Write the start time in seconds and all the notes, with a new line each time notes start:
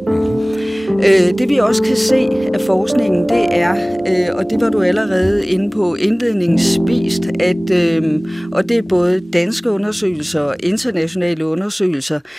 0.07 A3 C4 D4 A4
0.88 G3 G4
1.69 A3 A4
2.09 A3 C4 D4 C5
2.90 D4 D5
3.30 F4 F5
4.53 A3 C4 D4
6.48 F3
6.52 A3
6.57 C4
6.61 E4
6.65 G4